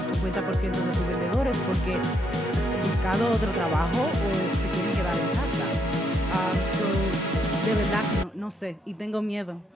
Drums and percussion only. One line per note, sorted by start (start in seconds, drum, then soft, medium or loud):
0.04 closed hi-hat soft
0.08 closed hi-hat medium
0.13 kick medium
0.13 snare medium
0.13 closed hi-hat medium
0.33 closed hi-hat medium
0.53 kick loud
0.53 closed hi-hat medium
0.64 closed hi-hat medium
0.74 snare medium
0.74 closed hi-hat medium
0.93 kick medium
0.93 snare medium
0.93 closed hi-hat medium
1.14 closed hi-hat medium
1.33 kick medium
1.33 closed hi-hat medium
1.53 snare medium
1.53 closed hi-hat soft
1.58 closed hi-hat medium
1.63 closed hi-hat soft
1.68 closed hi-hat medium
1.73 kick medium
1.73 snare medium
1.73 closed hi-hat medium
1.93 closed hi-hat medium
2.03 snare medium
2.13 kick loud
2.13 closed hi-hat medium
2.23 closed hi-hat medium
2.33 snare medium
2.33 closed hi-hat medium
2.53 kick medium
2.53 snare medium
2.53 closed hi-hat medium
2.73 closed hi-hat medium
2.83 snare medium
2.93 kick medium
2.93 closed hi-hat medium
3.13 snare medium
3.13 closed hi-hat soft
3.18 closed hi-hat medium
3.23 closed hi-hat soft
3.28 closed hi-hat medium
3.33 kick medium
3.33 snare medium
3.33 closed hi-hat medium
3.53 closed hi-hat medium
3.73 kick medium
3.73 closed hi-hat medium
3.83 closed hi-hat medium
3.93 snare medium
3.93 closed hi-hat medium
4.13 kick medium
4.13 snare medium
4.13 closed hi-hat medium
4.33 snare medium
4.33 closed hi-hat medium
4.53 kick medium
4.53 snare medium
4.53 closed hi-hat medium
4.73 snare medium
4.73 closed hi-hat soft
4.78 closed hi-hat medium
4.83 closed hi-hat soft
4.88 closed hi-hat medium
4.93 kick loud
4.93 snare medium
4.93 closed hi-hat medium
5.13 snare medium
5.13 closed hi-hat medium
5.33 kick loud
5.33 snare medium
5.33 closed hi-hat medium
5.43 closed hi-hat medium
5.53 snare medium
5.53 closed hi-hat medium
5.73 kick medium
5.73 snare medium
5.73 closed hi-hat medium
5.93 snare medium
5.93 closed hi-hat medium
6.13 kick loud
6.13 snare medium
6.13 closed hi-hat medium
6.33 snare medium
6.33 closed hi-hat soft
6.38 closed hi-hat medium
6.43 closed hi-hat soft
6.48 closed hi-hat medium
6.53 kick medium
6.53 snare medium
6.53 closed hi-hat medium
6.73 snare medium
6.73 closed hi-hat medium
6.93 kick loud
6.93 snare medium
6.93 closed hi-hat medium
7.03 closed hi-hat medium
7.13 snare medium
7.13 closed hi-hat medium
7.33 kick loud
7.33 snare medium
7.33 closed hi-hat medium
7.43 snare medium
7.53 snare medium
7.53 closed hi-hat medium
7.64 snare medium
7.73 kick loud
7.73 snare medium
7.73 closed hi-hat medium
7.83 snare medium
7.93 snare medium
7.93 closed hi-hat soft
7.98 closed hi-hat medium
8.03 snare medium
8.03 closed hi-hat soft
8.08 closed hi-hat medium
8.13 kick loud
8.13 snare medium
8.13 closed hi-hat medium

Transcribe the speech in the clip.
50% de sus vendedores porque buscado otro trabajo o se quieren quedar en casa. Um, so, de verdad que no, no sé y tengo miedo,